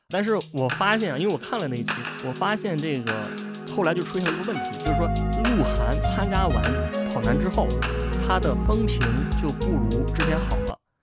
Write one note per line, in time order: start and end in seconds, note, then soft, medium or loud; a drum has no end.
0.11 10.70 D#3 medium
0.11 closed hi-hat medium
0.28 closed hi-hat soft
0.41 closed hi-hat medium
0.51 10.70 F#4 medium
0.57 10.70 G#4 medium
0.57 closed hi-hat soft
0.65 10.70 G#3 medium
0.71 clap loud
0.71 closed hi-hat medium
0.87 closed hi-hat soft
0.89 closed hi-hat soft
0.94 closed hi-hat soft
0.96 closed hi-hat soft
0.98 closed hi-hat soft
1.00 closed hi-hat medium
1.17 10.70 B3 medium
1.17 closed hi-hat soft
1.30 closed hi-hat medium
1.47 closed hi-hat soft
1.60 closed hi-hat medium
1.76 closed hi-hat soft
1.89 clap loud
1.89 closed hi-hat medium
2.06 clap medium
2.06 closed hi-hat soft
2.19 closed hi-hat medium
2.36 closed hi-hat soft
2.49 closed hi-hat medium
2.65 closed hi-hat soft
2.78 closed hi-hat medium
2.95 closed hi-hat soft
3.08 clap loud
3.08 closed hi-hat medium
3.25 closed hi-hat soft
3.38 closed hi-hat medium
3.55 closed hi-hat soft
3.68 closed hi-hat medium
3.84 closed hi-hat soft
3.97 closed hi-hat soft
4.01 closed hi-hat soft
4.06 closed hi-hat medium
4.10 closed hi-hat medium
4.14 closed hi-hat medium
4.17 closed hi-hat medium
4.20 closed hi-hat medium
4.24 clap loud
4.24 closed hi-hat medium
4.44 closed hi-hat medium
4.55 4.69 F#5 loud
4.55 closed hi-hat soft
4.65 closed hi-hat medium
4.73 closed hi-hat medium
4.80 closed hi-hat medium
4.85 6.27 G#1 loud
4.85 5.02 G#3 medium
4.85 5.41 F5 loud
4.85 closed hi-hat medium
5.16 5.31 G#3 medium
5.16 closed hi-hat medium
5.33 closed hi-hat medium
5.44 5.61 G#3 medium
5.44 6.06 D#5 loud
5.44 clap loud
5.44 closed hi-hat medium
5.62 closed hi-hat soft
5.75 5.82 G#4 medium
5.75 kick medium
5.75 closed hi-hat medium
5.92 closed hi-hat medium
6.04 6.15 F#3 loud
6.04 6.47 F5 loud
6.04 kick loud
6.04 closed hi-hat medium
6.22 closed hi-hat soft
6.35 6.86 D#2 medium
6.35 6.41 G#3 medium
6.35 kick loud
6.35 closed hi-hat medium
6.50 6.95 D#5 loud
6.50 kick loud
6.50 closed hi-hat medium
6.65 6.75 G#4 medium
6.65 clap loud
6.65 closed hi-hat medium
6.93 7.09 G#3 medium
6.93 7.24 C#5 medium
6.93 closed hi-hat medium
7.11 closed hi-hat medium
7.22 7.43 G#1 loud
7.22 7.39 G#3 medium
7.22 8.08 B4 medium
7.22 closed hi-hat medium
7.54 9.24 A#1 loud
7.54 7.69 G#3 medium
7.54 closed hi-hat medium
7.70 closed hi-hat medium
7.83 7.89 G#4 medium
7.83 clap loud
7.83 closed hi-hat medium
8.00 closed hi-hat soft
8.11 8.23 F#3 loud
8.11 8.25 A#4 medium
8.11 closed hi-hat medium
8.30 closed hi-hat medium
8.41 8.49 G#3 medium
8.41 9.27 G#4 medium
8.41 closed hi-hat medium
8.51 closed hi-hat soft
8.66 kick loud
8.72 8.83 G#4 medium
8.72 closed hi-hat medium
8.89 closed hi-hat medium
9.02 9.17 G#3 medium
9.02 clap loud
9.02 closed hi-hat medium
9.32 9.47 G#3 medium
9.32 kick loud
9.32 closed hi-hat medium
9.48 closed hi-hat soft
9.60 10.70 G#1 loud
9.60 9.77 G#3 medium
9.60 10.22 A#4 medium
9.60 closed hi-hat medium
9.91 9.97 G#4 medium
9.91 closed hi-hat medium
10.08 closed hi-hat medium
10.19 10.31 F#3 loud
10.19 10.70 B4 medium
10.19 clap loud
10.19 closed hi-hat medium
10.38 closed hi-hat soft
10.51 10.57 G#3 medium
10.51 kick medium
10.51 closed hi-hat medium
10.55 kick medium
10.59 kick medium
10.63 kick soft
10.67 kick soft
10.67 closed hi-hat medium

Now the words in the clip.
但是我发现啊，因为我看了那一期，我发现这个后来就出现了一个问题，就是说鹿晗参加完跑男之后，他的风评就不如之前好了。